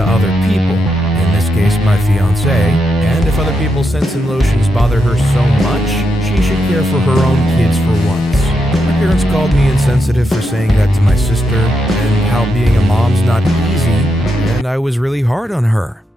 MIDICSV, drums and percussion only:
0, 0, Header, 1, 2, 480
1, 0, Start_track
1, 0, Key_signature, 4, "minor"
1, 0, Tempo, 787402
1, 40, Time_signature, 4, 2, 24, 8
1, 8907, End_track
2, 0, Start_track
2, 0, Title_t, "Drums"
2, 1963, Note_on_c, 9, 46, 57
2, 1965, Note_on_c, 9, 36, 108
2, 2024, Note_off_c, 9, 46, 0
2, 2026, Note_off_c, 9, 36, 0
2, 2442, Note_on_c, 9, 46, 54
2, 2451, Note_on_c, 9, 38, 112
2, 2503, Note_off_c, 9, 46, 0
2, 2512, Note_off_c, 9, 38, 0
2, 2685, Note_on_c, 9, 36, 107
2, 2746, Note_off_c, 9, 36, 0
2, 2926, Note_on_c, 9, 36, 104
2, 2929, Note_on_c, 9, 46, 56
2, 2987, Note_off_c, 9, 36, 0
2, 2990, Note_off_c, 9, 46, 0
2, 3406, Note_on_c, 9, 46, 55
2, 3415, Note_on_c, 9, 38, 109
2, 3467, Note_off_c, 9, 46, 0
2, 3476, Note_off_c, 9, 38, 0
2, 3884, Note_on_c, 9, 36, 105
2, 3886, Note_on_c, 9, 46, 61
2, 3945, Note_off_c, 9, 36, 0
2, 3947, Note_off_c, 9, 46, 0
2, 4361, Note_on_c, 9, 46, 63
2, 4370, Note_on_c, 9, 38, 111
2, 4422, Note_off_c, 9, 46, 0
2, 4431, Note_off_c, 9, 38, 0
2, 4842, Note_on_c, 9, 46, 57
2, 4903, Note_off_c, 9, 46, 0
2, 5080, Note_on_c, 9, 36, 104
2, 5141, Note_off_c, 9, 36, 0
2, 5318, Note_on_c, 9, 46, 53
2, 5327, Note_on_c, 9, 38, 102
2, 5379, Note_off_c, 9, 46, 0
2, 5388, Note_off_c, 9, 38, 0
2, 5560, Note_on_c, 9, 36, 102
2, 5621, Note_off_c, 9, 36, 0
2, 5800, Note_on_c, 9, 36, 105
2, 5802, Note_on_c, 9, 46, 56
2, 5861, Note_off_c, 9, 36, 0
2, 5863, Note_off_c, 9, 46, 0
2, 6279, Note_on_c, 9, 46, 54
2, 6288, Note_on_c, 9, 38, 111
2, 6340, Note_off_c, 9, 46, 0
2, 6349, Note_off_c, 9, 38, 0
2, 6520, Note_on_c, 9, 36, 102
2, 6581, Note_off_c, 9, 36, 0
2, 6760, Note_on_c, 9, 36, 101
2, 6761, Note_on_c, 9, 46, 57
2, 6821, Note_off_c, 9, 36, 0
2, 6822, Note_off_c, 9, 46, 0
2, 7243, Note_on_c, 9, 46, 55
2, 7252, Note_on_c, 9, 38, 108
2, 7304, Note_off_c, 9, 46, 0
2, 7313, Note_off_c, 9, 38, 0
2, 7721, Note_on_c, 9, 36, 106
2, 7726, Note_on_c, 9, 46, 57
2, 7782, Note_off_c, 9, 36, 0
2, 7787, Note_off_c, 9, 46, 0
2, 8200, Note_on_c, 9, 46, 58
2, 8209, Note_on_c, 9, 38, 118
2, 8261, Note_off_c, 9, 46, 0
2, 8270, Note_off_c, 9, 38, 0
2, 8693, Note_on_c, 9, 38, 60
2, 8754, Note_off_c, 9, 38, 0
2, 8811, Note_on_c, 9, 38, 54
2, 8872, Note_off_c, 9, 38, 0
2, 8907, End_track
0, 0, End_of_file